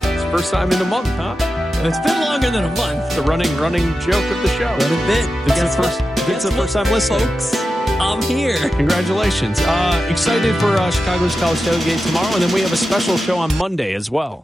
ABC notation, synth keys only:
X:1
M:4/4
L:1/8
Q:1/4=88
K:Em
V:1 name="Synth keys"
[B,DEG] [B,DEG] [B,DEG] [B,DEG] [B,DEG] [B,DEG] [B,DEG] [B,DFA]- | [B,DFA] [B,DFA] [B,DFA] [B,DFA] [B,DFB] [B,DFA] [B,DFA] [B,DFA] | [CEGA] [CEGA] [CEGA] [CEGA] [CEGA] [CEGA] [CEGB] [DEGB]- | [DEGB] [DEGB] [DEGB] [DEGd] [DEGd] [DEGBe] [DEGBg] [DEGdb] |
[DEGB]8 |]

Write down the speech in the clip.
It's first time in a month huh It's been longer than a month. it's a running running joke of the show Running bit. If it's Guess the first- what? if it's Guess the first time listening. folks. I'm here. Congratulations. Uh, excited for uh, Chicago's College Tailgate tomorrow, and then we have a special show on Monday as well.